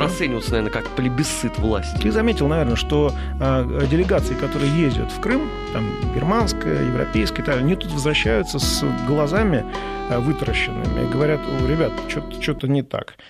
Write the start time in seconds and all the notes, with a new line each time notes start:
Already playing: F1 G#3 A#3 C4 D#4 G4 C5
0.09 closed hi-hat
0.41 A4
0.46 A#4, kick, closed hi-hat
0.85 G4, cross-stick, closed hi-hat
1.21 F1 D#4, closed hi-hat
1.57 D2, kick, closed hi-hat
1.62 F4
1.93 C#2 G#3 B3, kick, closed hi-hat
1.97 E4 F#4 D#5
2.02 F#4
2.32 closed hi-hat
2.70 kick, closed hi-hat
3.09 closed hi-hat
3.45 B5, closed hi-hat
3.80 E5, snare, closed hi-hat
4.02 snare
4.16 F#1 G#3 A3 C#4 E4, kick, closed hi-hat, crash
4.22 E4 F#4
4.54 closed hi-hat
4.92 F#4, kick, closed hi-hat
5.23 A4
5.30 G#4, cross-stick, closed hi-hat
5.67 E1, closed hi-hat
6.02 G1 F#4, kick, closed hi-hat
6.37 F#1 A3 E4 G#4, kick, closed hi-hat
6.42 C#4 E4
6.46 A4
6.76 closed hi-hat
7.13 kick, closed hi-hat
7.52 cross-stick, closed hi-hat
7.89 A5, closed hi-hat
8.09 G#5
8.24 F1 F#5, kick, closed hi-hat
8.60 E1 G3 B3 E4, kick, closed hi-hat
8.65 D4 E4
8.70 F4
8.76 F#5
8.98 closed hi-hat
9.36 F#4, kick, closed hi-hat
9.72 G4, cross-stick, closed hi-hat
10.11 F#1, closed hi-hat
10.46 F1 F#4, kick, closed hi-hat
10.82 E1 G3 B3 E4, kick, closed hi-hat
10.87 D4 E4 F4
10.97 F#4
11.21 closed hi-hat
11.59 kick, closed hi-hat
11.97 cross-stick, closed hi-hat
12.34 closed hi-hat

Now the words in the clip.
расцениваться, наверное, как плебисцит власти. Ты заметил, наверное, что а, делегации, которые ездят в Крым, там германская, европейская, и они тут возвращаются с глазами а, вытаращенными и говорят, ребят, что-то не так.